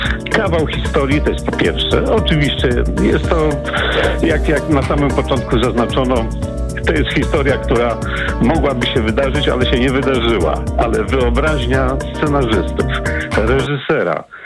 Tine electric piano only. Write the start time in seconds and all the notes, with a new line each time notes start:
Already playing: B2 A3 D4 C#5
0.04 B2 A3 D4 E4
1.10 C3 A#3 D#4 D5
1.52 C3 A#3 D#4 G4
2.16 C3 A#3 D#4 D5
3.22 C3 A#3 D#4 D5
3.64 C3 A#3 D#4 C#5
3.73 D5
4.29 C3 A#3 D#4 G4
4.83 D#5 G5
4.98 F5 A5
5.10 G5 A#5
5.24 D#5 G5
5.35 B2 A3 D4 C#5
5.76 B2 A3 D4 C#5
6.41 B2 A3 D4 A4
7.47 B2 A3 D4 C#5
7.88 B2 A3 D4 C#5
8.54 B2 A3 D4 B4
9.23 B4 D5
9.35 D5 F#5
9.49 B4 D5
9.60 C3 A#3 D#4 D5
10.01 C3 A#3 D#4 A4
10.66 C3 A#3 D4 A#4
10.74 D#4
11.72 C3 A#3 D#4 D5
12.13 C3 A#3 D#4 D5
12.78 C3 A#3 D#4 D5
13.33 D#5 G5 A#5
13.47 G5 A#5
13.59 F5 A5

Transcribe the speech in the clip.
kawał historii to jest po pierwsze. Oczywiście jest to, jak, jak na samym początku zaznaczono, to jest historia, która mogłaby się wydarzyć, ale się nie wydarzyła. Ale wyobraźnia scenarzystów, reżysera,